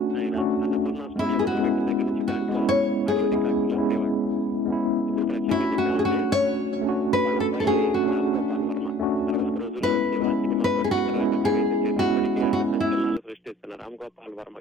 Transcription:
Already playing: A3 C#4 D4 F#4
0.35 A3 C#4 D4 F#4
1.16 G#3 B3 C#4 E4
1.39 G#4
1.47 F#4
1.55 G#3 B3
1.60 C#4 E4
2.28 F#4
2.49 G#3 B3
2.54 C#4 E4
2.69 C#5
3.08 G#4
3.32 G#3 B3 C#4 E4
3.71 G#3 B3
3.76 C#4 E4
4.65 G#3 B3
4.70 C#4 E4
5.48 A3 C#4 D4 E4 F#4
5.78 F#4
5.87 A3 C#4
5.92 D4 F#4
5.99 G#4
6.05 F#4
6.32 C#5
6.81 A3 C#4
6.86 D4 F#4
7.13 B4
7.40 A4
7.60 A4
7.64 A3 C#4 D4 F#4 G#4
7.94 F#4
8.04 A3 C#4
8.08 D4 F#4
9.00 A3 C#4 D4 F#4
9.81 G#3 B3 C#4 E4 B4
10.20 G#3 B3
10.25 C#4 E4
10.64 B4
10.84 G#4
10.91 F#4
11.14 G#3 B3
11.18 C#4 E4
11.45 G#4
11.96 G#3 B3 C#4 E4 F#4
12.36 G#3 B3
12.41 C#4 E4
12.53 F#4
12.80 E4

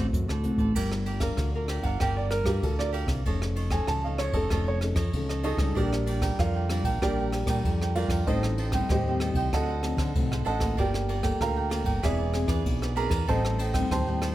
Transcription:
Already playing: D3 A3 C4 F#4
0.13 F#2 A2, kick, closed hi-hat
0.28 D2 A4 C5 D5, cross-stick
0.43 C2 A3 C4 F#4, closed hi-hat
0.56 A1 A4 C5 D5, kick, closed hi-hat
0.75 G1 G3 D4 F4 G4 A#4 D5 F5, kick, crash
0.92 muted cavaquinho stroke, cross-stick
1.06 G4 A#4 D5 F5, ride
1.20 D4 F4 A#4 D5 F5, kick, cross-stick, ride
1.37 D2 D3, kick, cross-stick, ride
1.55 D4 F4 A#4 D5 F5
1.68 G4 A#4 D5 F5, cross-stick, ride
1.81 G1 F5 F#5, kick, ride
1.85 A#4 D5
2.00 G1 G3 D4 F4 G4 A#4 D5 F5 G5, kick, cross-stick, ride
2.17 A#4 D5 F5
2.31 A#4, muted cavaquinho stroke, cross-stick, ride
2.44 G2 D4 F4 G4 A#4 D5 F5, kick, cross-stick, ride
2.48 A#4
2.63 D2 D3 A4, kick, ride
2.79 D4 F4 A#4 D5 F5, cross-stick
2.93 G4 A#4 D5 F5, ride
3.06 C2 A#4 D5 F5, kick, cross-stick, ride
3.26 F1 F3 C#4 D#4 F4 A4 C#5 D#5, kick, ride
3.42 muted cavaquinho stroke, cross-stick
3.56 F4 A4 C#5 D#5, ride
3.71 C#4 D#4 A4 C#5 D#5 G#5, kick, cross-stick, ride
3.87 C#2 F3 A5, kick, cross-stick, ride
4.04 C#4 D#4 A4 C#5 D#5 F5
4.18 F4 A4 C#5 D#5, cross-stick, ride
4.32 F1 C#4 A4 C#5 D#5, kick, ride
4.36 D#4 A4
4.50 F1 F3 F4 A4 C#5 D#5, kick, cross-stick, ride
4.67 A4 C#5 D#5
4.81 C#4 D#4 A4, muted cavaquinho stroke, cross-stick, ride
4.95 F2 A4 C#5 D#5, kick, cross-stick, ride
5.13 C#2 F3 C#4 D#4 A4, kick, ride
5.29 A4 C#5 D#5, cross-stick
5.43 D#4 F4 G#4 A4 C#5 D#5, ride
5.57 C#2 G3 A4 C#5, kick, cross-stick, ride
5.61 D4 F4
5.75 A#1 A#2 D4 G4 A#4 D5 G5, kick, ride
5.92 muted cavaquinho stroke, cross-stick
6.06 D4 A#4 D5 G5, ride
6.21 G3 D4 F4 A#4 D5 G5, kick, cross-stick, ride
6.39 F2 F3 F4 A#4 D5 F5, kick, cross-stick, ride
6.55 A#4 D5 G5
6.70 G3 D4 F4 A#4 D5 G5, cross-stick, ride
6.83 A#1 A#4 D5 G5, kick, ride
7.02 A#1 A#2 G3 D4 F4 G4 A#4 D5 G5, kick, cross-stick, ride
7.19 A#4 D5 G5
7.33 muted cavaquinho stroke, cross-stick, ride
7.46 A#2 G3 D4 F4 A#4 D5 G5, kick, cross-stick, ride
7.65 F2 F3, kick, ride
7.82 A#4 D5 G5, cross-stick
7.95 G3 D4 F4 A#4 D5 F5 G5, ride
8.08 F2 D5 G5, kick, cross-stick, ride
8.13 A#4
8.27 A1 A2 G3 C4 D#4 A4 C5 D#5 G5, kick, ride
8.43 muted cavaquinho stroke, cross-stick
8.58 A4 C5 D#5 G5, ride
8.72 G3 C4 D#4 C5 D#5 G5, kick, cross-stick, ride
8.89 D#2 A2 G4 C5 D#5 G5, kick, cross-stick, ride
9.07 G3 C4 D#4 C5 D#5 G5
9.20 A4 C5 D#5 G5, cross-stick, ride
9.34 C2 D#5 G5, kick, ride
9.38 C5
9.53 D2 D3 F#3 C4 D4 D#4 A4 C5 D#5 F#5 A5, kick, cross-stick, ride
9.69 A4 C5 F#5
9.83 F#3 C4 D#4, muted cavaquinho stroke, cross-stick, ride
9.97 D3 A4 C5 F#5, kick, cross-stick, ride
10.15 C2 A2 F#3 C4 D#4, kick, ride
10.31 A4 C5 F#5, cross-stick
10.45 A1 D4 A4 C5 D#5 F#5 A5, ride
10.60 A#3 F4 A4 C5 F#5, kick, cross-stick, ride
10.77 G1 G3 F4 G4 A#4 D5 G5, kick, ride
10.94 muted cavaquinho stroke, cross-stick
11.08 F4 A#4 D5 G5, ride
11.22 A#3 F4 A4 A#4 D5 G5, kick, cross-stick, ride
11.40 D2 D3 A#4 F5 G5 A#5, kick, cross-stick, ride
11.56 A#4 D5 G5
11.70 A#3 F4 A4 A#4 D5 G5, cross-stick, ride
11.84 G1 A#4 D5 G5, kick, ride
12.03 E1 E3 C4 D4 E4 G#4 B4 D5 E5 G#5, kick, cross-stick, ride
12.18 G#4 B4 D5
12.33 C4 D4 G#4, muted cavaquinho stroke, cross-stick, ride
12.47 E2 G#4 B4 D5, kick, cross-stick, ride
12.66 B1 B2, kick, ride
12.82 G#4 B4 D5, cross-stick
12.96 C4 D4 E4 G#4 A#4 B4 D5 A#5, ride
13.10 E2 G#4 B4 D5, kick, cross-stick, ride
13.28 A1 A2 G3 C4 D#4 A4 C5 D#5 G5 A5, kick, ride
13.45 cross-stick
13.58 A4 C5 D#5 G5, ride
13.73 G3 C4 D#4 C5 D#5 G5, kick, cross-stick, ride
13.91 D#2 A2 C5 G5 A5 C6, kick, cross-stick, ride
14.07 G3 C4 D#4 C5 D#5 G5
14.21 A4 C5 D#5 G5, cross-stick, ride

